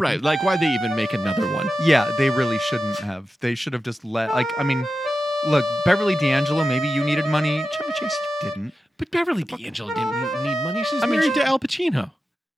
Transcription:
0.25 0.67 G5 medium
0.65 0.92 F#5 medium
0.91 1.24 D5 medium
1.24 1.38 D#5 medium
1.39 1.67 C5 medium
1.67 2.99 D5 medium
4.27 4.41 A4 medium
4.40 4.80 A#4 medium
4.82 5.06 C5 medium
5.05 6.20 D5 medium
6.22 6.59 D5 medium
6.58 7.01 D#5 medium
7.00 7.08 D5 medium
7.08 7.16 D#5 medium
7.16 7.24 D5 medium
7.23 7.32 D#5 medium
7.32 7.40 D5 medium
7.40 7.48 D#5 medium
7.48 7.56 D5 medium
7.57 7.65 D#5 medium
7.64 7.72 D5 medium
7.72 7.81 D#5 medium
7.81 7.89 D5 medium
7.89 7.97 D#5 medium
7.96 8.04 D5 medium
8.03 8.12 D#5 medium
8.11 8.52 D5 medium
9.88 9.92 A#4 soft
9.94 10.10 A4 medium
10.11 10.22 A#4 medium
10.22 10.33 C5 medium
10.33 10.46 D5 medium
10.46 10.72 D#5 medium
10.74 10.81 D#5 soft
10.82 11.26 D5 medium
11.26 11.44 C5 medium

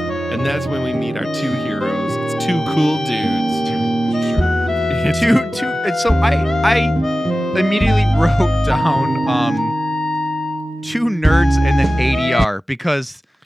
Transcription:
0.00 0.93 F2 soft
0.00 0.90 F3 soft
0.00 0.94 G#3 soft
0.00 0.36 G#4 soft
0.00 0.12 D#5 medium
0.07 0.65 D#4 soft
0.07 0.37 C#5 medium
0.36 0.90 C3 soft
0.36 0.90 G#4 soft
0.36 0.69 C#5 medium
0.65 0.93 D#4 soft
0.65 0.95 D#5 medium
0.92 2.65 D#3 soft
0.92 1.51 C#4 soft
0.92 1.21 G4 soft
1.21 1.36 F4 soft
1.21 1.76 D#5 medium
1.36 1.79 G4 soft
1.51 2.62 A#3 soft
1.51 2.62 C#4 soft
1.81 2.07 G4 soft
1.81 2.41 C#5 medium
2.08 2.65 A#2 soft
2.08 2.37 G4 soft
2.38 2.63 G4 soft
2.38 4.10 G5 medium
2.66 4.36 D#3 soft
2.66 3.23 C#4 soft
2.66 2.93 G4 soft
2.94 3.50 G4 soft
3.23 4.35 A#3 soft
3.23 4.35 C#4 soft
3.51 3.78 G4 soft
3.79 4.36 A#2 soft
3.79 4.08 G4 soft
4.08 4.22 F4 soft
4.13 4.38 D#5 medium
4.22 4.37 G4 soft
4.36 5.27 E2 medium
4.36 6.06 E3 medium
4.36 5.22 G#3 soft
4.36 4.65 F#4 soft
4.36 5.51 B4 medium
4.40 4.66 F#5 medium
4.67 6.06 F#4 soft
4.67 5.49 E5 medium
5.23 6.06 G#3 soft
5.52 6.06 B4 soft
5.57 5.88 F#5 medium
5.86 6.41 F5 medium
6.09 6.98 D#2 medium
6.09 7.24 D#3 medium
6.09 6.95 C4 soft
6.09 6.37 G4 soft
6.09 7.79 C5 medium
6.38 7.78 G4 soft
6.44 6.95 F5 medium
6.96 7.78 C4 soft
7.02 7.32 D#5 medium
7.25 7.53 F3 medium
7.31 7.56 C5 medium
7.53 7.82 G3 soft
7.59 7.83 D#5 medium
7.81 8.70 G#1 medium
7.81 9.50 G#2 medium
7.87 8.16 G5 medium
8.10 9.50 C4 soft
8.15 8.44 F5 medium
8.42 8.69 D#5 medium
8.66 11.25 D#3 medium
8.71 9.29 A#5 medium
8.95 9.23 C3 medium
9.23 9.53 C#3 medium
9.27 9.55 G#5 medium
9.58 10.66 A#5 medium
11.25 12.14 C#2 medium
11.25 11.83 C#3 medium
11.25 12.45 E4 medium
11.25 kick medium
11.25 ride soft
11.30 11.68 G#5 medium
11.71 12.10 G#5 medium
11.82 12.38 E3 medium
11.82 12.45 G#3 medium
11.82 snare medium
11.82 ride soft
12.13 12.45 E5 medium
12.39 12.45 G#1 medium
12.39 12.45 E3 medium
12.39 snare medium
12.39 ride soft

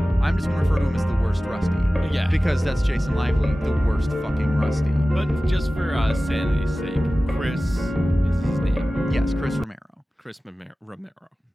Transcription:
0.00 0.35 F2 medium
0.00 0.40 D#4 medium
0.00 0.40 G4 medium
0.00 0.40 G#4 medium
0.00 0.41 D5 medium
0.00 9.64 F6 medium
0.10 2.74 F3 medium
0.10 2.74 G#3 medium
0.10 2.74 D#5 medium
0.10 2.74 G5 medium
0.10 kick loud
0.10 shaker soft
0.43 0.84 F2 medium
0.43 0.91 D#4 medium
0.43 0.91 G4 medium
0.43 0.92 G#4 medium
0.43 0.92 C5 medium
0.43 shaker medium
0.62 kick loud
0.62 high bongo medium
0.62 shaker soft
0.77 cross-stick medium
0.77 shaker soft
0.94 1.35 F2 medium
0.94 1.39 D#4 medium
0.94 1.40 G4 medium
0.94 1.40 G#4 medium
0.94 1.41 C5 medium
1.10 kick medium
1.10 shaker medium
1.29 shaker soft
1.42 1.90 D#4 medium
1.42 1.91 G4 medium
1.42 1.91 G#4 medium
1.42 1.92 C5 medium
1.42 shaker soft
1.62 2.01 F2 medium
1.62 high bongo medium
1.77 kick loud
1.77 shaker medium
1.94 2.03 D#4 medium
1.94 2.04 G4 medium
1.94 2.04 G#4 medium
1.94 2.05 A#4 medium
1.94 cross-stick medium
1.94 shaker soft
2.10 2.64 F2 medium
2.10 high bongo medium
2.10 shaker soft
2.29 kick medium
2.42 3.06 C4 medium
2.42 3.06 E4 medium
2.42 3.07 F4 medium
2.42 3.07 B4 medium
2.42 shaker medium
2.62 2.71 F1 medium
2.62 high bongo medium
2.62 shaker soft
2.77 5.41 D3 medium
2.77 5.41 C4 medium
2.77 5.41 D5 medium
2.77 kick loud
2.77 shaker soft
2.96 low conga medium
3.09 3.51 D2 medium
3.09 3.57 C4 medium
3.09 3.58 E4 medium
3.09 3.58 F4 medium
3.09 3.58 A4 medium
3.09 shaker medium
3.29 kick medium
3.29 high bongo medium
3.29 shaker soft
3.43 3.74 A3 medium
3.43 cross-stick medium
3.43 low conga medium
3.43 shaker soft
3.61 4.01 D2 medium
3.61 4.06 C4 medium
3.61 4.06 E4 medium
3.61 4.07 F4 medium
3.61 4.07 A4 medium
3.77 3.97 D4 medium
3.77 kick loud
3.77 high bongo medium
3.77 shaker medium
3.96 low conga medium
3.96 shaker soft
4.09 4.57 C4 medium
4.09 4.58 E4 medium
4.09 4.58 F4 medium
4.09 4.58 A4 medium
4.09 shaker soft
4.29 4.68 D2 medium
4.29 high bongo medium
4.43 4.74 A3 medium
4.43 low conga medium
4.43 shaker medium
4.61 4.70 C4 medium
4.61 4.71 E4 medium
4.61 4.71 F4 medium
4.61 4.71 G4 loud
4.61 cross-stick medium
4.61 shaker soft
4.76 5.18 D2 medium
4.76 5.09 D4 medium
4.76 high bongo medium
4.76 shaker soft
4.96 low conga medium
5.09 5.42 A3 medium
5.09 5.73 F4 medium
5.09 5.74 F#4 medium
5.09 5.74 C5 medium
5.09 shaker medium
5.29 5.68 D#2 medium
5.29 high bongo medium
5.29 shaker soft
5.44 7.75 D#3 medium
5.44 7.75 F#3 medium
5.44 9.64 C#4 medium
5.44 5.75 F#4 loud
5.44 kick loud
5.44 low conga medium
5.44 shaker soft
5.75 6.18 D#2 medium
5.75 6.24 C#4 medium
5.75 6.25 F#4 medium
5.75 6.25 A#4 medium
5.75 6.24 F5 medium
5.75 shaker medium
5.95 kick medium
5.95 high bongo medium
5.95 low conga medium
5.95 shaker soft
6.10 cross-stick medium
6.10 shaker soft
6.28 6.68 D#2 medium
6.28 6.73 C#4 medium
6.28 6.73 F#4 medium
6.28 6.74 A#4 loud
6.28 6.73 F5 medium
6.43 6.64 F4 medium
6.43 kick loud
6.43 low conga medium
6.43 shaker medium
6.63 shaker soft
6.76 7.25 F#3 medium
6.76 7.07 A#3 medium
6.76 7.24 C#4 medium
6.76 7.24 F4 medium
6.76 7.25 A#4 medium
6.76 shaker soft
6.95 7.35 D#2 medium
6.95 high bongo medium
6.95 low conga medium
7.10 kick medium
7.10 shaker medium
7.28 7.37 C#4 medium
7.28 7.37 F4 medium
7.28 7.38 F#4 medium
7.28 7.38 G#4 loud
7.28 cross-stick medium
7.28 shaker soft
7.44 7.84 A#1 medium
7.44 7.76 D#4 medium
7.44 high bongo medium
7.44 low conga medium
7.44 shaker soft
7.62 kick medium
7.76 9.64 G#3 medium
7.76 8.09 A#3 medium
7.76 9.64 A#3 medium
7.76 8.39 C#4 medium
7.76 8.40 F4 medium
7.76 8.40 G#4 medium
7.76 8.41 C#5 medium
7.76 shaker medium
7.95 8.35 F2 medium
7.95 high bongo medium
7.95 low conga medium
7.95 shaker soft
8.10 kick loud
8.10 shaker soft
8.42 8.84 A#1 medium
8.42 8.91 C#4 medium
8.42 8.91 F4 medium
8.42 8.91 G#4 medium
8.42 8.92 C5 medium
8.42 low conga medium
8.42 shaker medium
8.62 kick medium
8.62 high bongo medium
8.62 shaker soft
8.77 9.07 A#3 medium
8.77 cross-stick medium
8.77 shaker soft
8.94 9.35 A#1 medium
8.94 9.39 C#4 medium
8.94 9.40 F4 medium
8.94 9.40 G#4 medium
8.94 9.41 C5 loud
8.94 low conga medium
9.10 9.30 C#4 medium
9.10 kick medium
9.10 high bongo medium
9.10 shaker medium
9.29 shaker soft
9.42 9.64 C#4 medium
9.42 9.64 F4 medium
9.42 9.64 G#4 medium
9.42 9.64 C5 medium
9.42 low conga medium
9.42 shaker soft

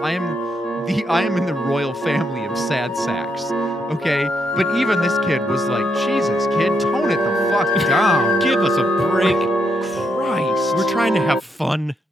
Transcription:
0.00 0.20 C#6 medium
0.17 1.00 A#2 medium
0.17 0.34 A#3 medium
0.17 0.34 F4 medium
0.17 0.33 C#5 medium
0.17 0.85 C6 medium
0.63 0.81 A#3 medium
0.63 0.81 F4 medium
0.63 0.79 C#5 medium
1.10 1.92 C#3 medium
1.10 1.26 A#3 medium
1.10 1.27 F4 medium
1.10 1.26 C#5 medium
1.10 3.98 A#5 loud
1.55 1.72 A#3 medium
1.55 1.73 F4 medium
1.55 1.71 C#5 medium
2.01 2.86 C#3 medium
2.01 2.19 A#3 medium
2.01 2.18 F4 medium
2.01 2.17 C#5 medium
2.48 2.66 A#3 medium
2.48 2.65 F4 medium
2.48 2.64 C#5 medium
2.97 3.90 C#3 medium
2.97 3.14 A#3 medium
2.97 3.14 F4 medium
2.97 3.13 C#5 medium
3.49 3.65 A#3 medium
3.49 3.66 F4 medium
3.49 3.66 C#5 medium
4.01 4.89 C#3 medium
4.01 5.20 F6 loud
4.52 5.46 G#3 medium
4.52 5.46 F4 medium
4.52 5.46 C#5 medium
5.00 5.84 C#3 medium
5.48 6.46 G#3 medium
5.48 6.46 F4 medium
5.48 6.46 C#5 medium
5.48 5.98 D#6 loud
5.96 6.90 C#3 loud
5.96 7.02 C#6 loud
6.48 7.02 G#3 medium
6.48 7.01 F4 medium
6.48 7.02 C#5 medium
7.02 7.91 A#2 loud
7.02 7.53 G3 medium
7.02 7.52 F4 medium
7.02 7.53 C#5 medium
7.02 8.52 G6 loud
7.53 8.49 G3 medium
7.53 8.49 F4 medium
7.53 8.49 C#5 medium
8.02 8.88 A#2 loud
8.50 9.46 G3 medium
8.50 9.46 F4 medium
8.50 9.46 C#5 medium
8.50 9.01 D#6 loud
8.99 9.85 A#2 loud
8.99 9.69 C#6 loud
9.47 9.96 G3 medium
9.47 9.95 F4 medium
9.47 9.95 C#5 medium
9.96 10.86 C3 loud
9.96 11.01 C6 loud
10.46 11.40 G3 medium
10.46 11.40 E4 medium
10.46 11.40 C5 medium
10.98 11.40 C3 loud
10.98 11.40 A#5 loud

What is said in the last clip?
I am the. I am in the royal family of sad sacks. Okay, but even this kid was like, Jesus, kid, tone it the fuck down. give us a break. Christ. We're trying to have fun.